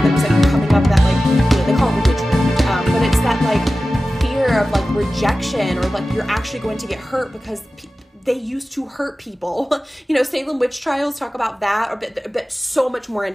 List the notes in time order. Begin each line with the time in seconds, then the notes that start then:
Already playing: D3 C#4 E4 F#4
0.03 E3 F#3 C#4
0.16 D3, open hi-hat, high conga
0.30 A2 E3 F#3 C#4
0.43 D3 F#3 C#4, kick, snare
0.57 D3, muted conga, high conga
0.70 E2 F#3 C#4, mid tom, high conga, low conga
0.84 A1, floor tom
0.97 A#1 A#2 A#3 A4 C5 D5 A5, kick, crash, muted conga
1.12 A3 C4
1.24 D3 A3 C4, open hi-hat, high conga
1.39 A#1
1.51 kick, snare, clap, closed hi-hat
1.66 D3 A3 C4
1.78 A1, open hi-hat, low conga
1.93 A#2
2.05 A3 C4, kick, closed hi-hat, muted conga
2.19 A#2, muted conga
2.32 A#1 D3 A3 C4, open hi-hat, high conga
2.59 A#2, kick, snare, clap, closed hi-hat
2.73 high conga
2.86 F2 D3 A3 C4, open hi-hat, high conga, low conga
3.01 A1 A3 C4
3.13 A#1 A#2, kick, closed hi-hat, muted conga
3.28 A3 C4, muted conga
3.40 D3 A3 C4, open hi-hat, high conga
3.55 A#1
3.67 kick, snare, clap, closed hi-hat
3.81 D3 A3 C4, muted conga
3.94 F1, open hi-hat, low conga
4.09 A#2
4.21 A3 C4, kick, closed hi-hat, muted conga
4.35 A#2, muted conga
4.48 A#1 D3 A3 C4, open hi-hat, high conga
4.74 A1 C5 C6, kick, snare, clap, closed hi-hat, muted conga
4.89 D3 A3 C4, muted conga, high conga
5.01 A#1 A#2, snare, open hi-hat, high conga, low conga
5.17 D3 A3 C4
5.29 B1 B2 B3 D4 C#5 C#6, kick, closed hi-hat, muted conga
5.43 A3 C#4, muted conga
5.56 D3 A3 C#4, open hi-hat, high conga
5.70 B1
5.83 kick, snare, clap, closed hi-hat, muted conga
5.97 D3 A3 C#4, muted conga
6.10 B1, open hi-hat, low conga
6.24 B2
6.37 A3 C#4, kick, closed hi-hat, muted conga
6.51 B2, muted conga
6.63 B1 D3 A3 C#4, open hi-hat, high conga
6.90 B2 A3 C#4, kick, snare, clap, closed hi-hat
7.05 B2, muted conga, high conga
7.17 F#2 D3 A3 C#4, snare, open hi-hat, high conga, low conga
7.32 A#1
7.44 B1 B2, kick, closed hi-hat, muted conga
7.58 A3 C#4, muted conga
7.72 D3 A3 C#4, open hi-hat, high conga
7.86 B1
7.98 kick, snare, clap, closed hi-hat, muted conga
8.13 D3 A3 C#4, muted conga
8.25 B1, open hi-hat, low conga
8.41 B2
8.52 A3 C#4, kick, closed hi-hat
8.66 B2, muted conga
8.79 D3 A3 C#4, open hi-hat, high conga
8.93 B2
9.05 B2 A4 A5, kick, snare, clap, closed hi-hat, muted conga
9.20 G#1, muted conga, high conga
9.33 A1 D3 A3 C#4, snare, open hi-hat, high conga, low conga
9.47 A#1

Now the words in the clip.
that was like coming up that like, you know, they call it the witch wound. Um, but it's that like fear of like rejection or like you're actually going to get hurt because they used to hurt people. you know, Salem witch trials talk about that, or but, but so much more in